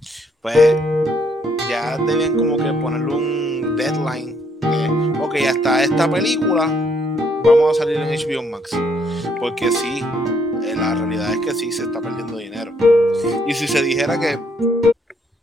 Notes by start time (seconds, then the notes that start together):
0.54 D#3 A#4
1.05 G4, muted nylon-string guitar stroke
1.44 F4
1.59 G4
1.82 D#3
1.98 F4
2.08 D#4, muted nylon-string guitar stroke
2.34 A#3
2.58 D#3 D#4
3.10 F4, muted nylon-string guitar stroke
3.62 D#4
3.86 D#3
4.12 muted nylon-string guitar stroke
4.62 D#3 G4
4.88 F4
5.14 G4, muted nylon-string guitar stroke
5.40 F4
5.65 D#4
5.90 D#3 D4
6.16 D#4, muted nylon-string guitar stroke
6.42 D#4
6.66 D#3
7.18 G4, muted nylon-string guitar stroke
7.44 A#4
7.95 D#3
8.21 muted nylon-string guitar stroke
8.72 F2 G#4
9.23 G4, muted nylon-string guitar stroke
9.62 F4
9.74 G4
10.01 C3
10.13 F4
10.25 D#4, muted nylon-string guitar stroke
10.53 C4
10.76 F2 D#4
11.27 F4, muted nylon-string guitar stroke
11.78 D#4
12.03 C3
12.28 muted nylon-string guitar stroke
12.55 C4
12.79 G2 A#4
13.24 F4
13.30 G4, muted nylon-string guitar stroke
13.69 F4
14.07 D3 G4
14.32 muted nylon-string guitar stroke
14.59 A#3
14.83 G2 A#4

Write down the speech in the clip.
Pues ya deben como que ponerle un deadline de, ok, hasta esta película vamos a salir en HBO Max. Porque sí, eh, la realidad es que sí se está perdiendo dinero. Y si se dijera que